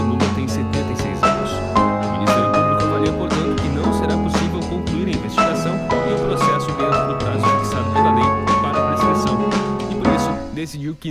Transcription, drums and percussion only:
0.21 snare loud
0.21 clap medium
0.21 closed hi-hat medium
0.48 closed hi-hat medium
0.73 kick medium
0.73 closed hi-hat medium
0.99 kick loud
0.99 closed hi-hat medium
1.25 snare loud
1.25 clap medium
1.25 closed hi-hat medium
1.51 open hi-hat medium
1.76 kick loud
1.76 closed hi-hat medium
2.03 closed hi-hat medium
2.28 snare loud
2.28 clap medium
2.28 closed hi-hat medium
2.54 closed hi-hat medium
2.80 kick medium
2.80 closed hi-hat medium
3.06 kick loud
3.06 closed hi-hat medium
3.31 snare medium
3.31 clap medium
3.31 closed hi-hat medium
3.58 kick loud
3.58 snare soft
3.58 open hi-hat medium
3.84 closed hi-hat medium
4.10 closed hi-hat medium
4.35 snare loud
4.35 clap medium
4.35 closed hi-hat medium
4.62 closed hi-hat medium
4.87 kick medium
4.87 closed hi-hat medium
5.13 kick loud
5.13 closed hi-hat medium
5.38 snare medium
5.38 clap medium
5.38 closed hi-hat medium
5.65 snare soft
5.65 open hi-hat medium
5.91 kick medium
5.91 crash medium
6.17 closed hi-hat medium
6.41 snare loud
6.41 clap medium
6.41 closed hi-hat medium
6.68 kick medium
6.68 closed hi-hat medium
6.94 kick medium
6.94 closed hi-hat medium
7.20 kick loud
7.20 closed hi-hat medium
7.46 snare medium
7.46 clap medium
7.46 closed hi-hat medium
7.59 closed hi-hat soft
7.72 kick medium
7.72 snare soft
7.72 open hi-hat medium
7.97 closed hi-hat medium
8.23 kick medium
8.23 closed hi-hat medium
8.48 snare loud
8.48 clap medium
8.48 closed hi-hat medium
8.76 closed hi-hat medium
9.01 kick medium
9.01 closed hi-hat medium
9.27 kick loud
9.27 closed hi-hat medium
9.52 snare medium
9.52 clap medium
9.52 closed hi-hat medium
9.66 closed hi-hat soft
9.79 snare soft
9.79 open hi-hat medium
9.92 closed hi-hat soft
10.05 kick medium
10.05 floor tom medium
10.05 open hi-hat medium

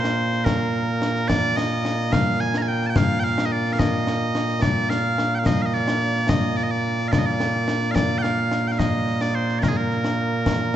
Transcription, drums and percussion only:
0.04 snare medium
0.32 snare soft
0.46 concert bass drum medium
0.46 snare loud
1.02 snare medium
1.16 snare soft
1.30 concert bass drum medium
1.30 snare loud
1.57 snare medium
1.85 snare medium
2.13 concert bass drum medium
2.13 snare loud
2.41 snare soft
2.54 snare medium
2.82 snare soft
2.96 concert bass drum medium
2.96 snare loud
3.24 snare soft
3.38 snare medium
3.66 snare soft
3.79 concert bass drum medium
3.79 snare loud
4.07 snare medium
4.35 snare medium
4.49 snare soft
4.62 concert bass drum medium
4.62 snare loud
4.90 snare medium
5.18 snare medium
5.46 concert bass drum medium
5.46 snare loud
5.74 snare soft
5.88 snare medium
6.16 snare soft
6.29 concert bass drum medium
6.29 snare loud
6.57 snare soft
6.99 snare soft
7.13 concert bass drum medium
7.13 snare loud
7.40 snare medium
7.68 snare medium
7.82 snare soft
7.96 concert bass drum medium
7.96 snare loud
8.24 snare medium
8.51 snare medium
8.79 concert bass drum medium
8.79 snare medium
9.07 snare soft
9.21 snare medium
9.49 snare soft
9.63 concert bass drum medium
9.63 snare medium
9.91 snare soft
10.04 snare medium
10.46 concert bass drum medium
10.46 snare loud

